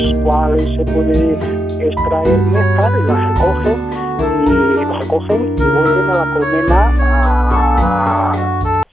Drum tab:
HH |xxxxxxxx|xxxxxxxx|xxxxxxxx|xxxxxxxx|
SD |--r--r--|r---r-r-|--r--r--|r---r-r-|
BD |o---o--o|o---o--o|o---o---|o---o--o|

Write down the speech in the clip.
cuales se puede extraer néctar y las recogen y los recogen y vuelven a la colmena a,